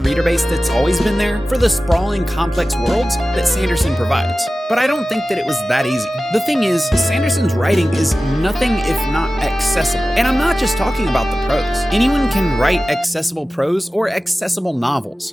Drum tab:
CC |------------------------|x-----------------------|x-----------------------|
HH |x---x-x---x-x---x-x---x-|x-----------------x-----|------------------------|
SD |------o---------o-o-----|------------------o---oo|------------------------|
BD |o---------o-o-----------|o-----------------o-----|o-----------------------|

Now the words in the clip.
reader base that's always been there, for the sprawling complex worlds that Sanderson provides, but I don't think that it was that easy. The thing is, Sanderson's writing is nothing if not accessible. And I'm not just talking about the prose. Anyone can write accessible prose or accessible novels.